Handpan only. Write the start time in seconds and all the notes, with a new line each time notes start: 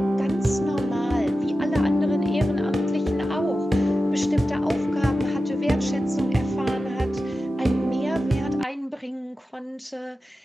Already playing: G3 G4
0.29 C4
0.45 G4
0.62 D4
0.95 E4
1.10 D4
1.43 E4
1.60 C4
1.76 G3 D4
2.08 F4
2.25 D4
2.59 A4
2.74 D4
3.06 A4
3.24 D4
3.39 F4
3.72 G3 D4
3.90 A4
4.22 D4
4.37 A4
4.56 D4
4.88 E4
5.03 D4
5.36 E4
5.53 D4
5.68 G3 C4
6.02 E4
6.19 C4
6.51 G4
6.67 C4
7.00 G4
7.16 C4
7.32 E4
7.65 G3 C4
7.82 G4
8.15 C4
8.30 G4
8.48 D4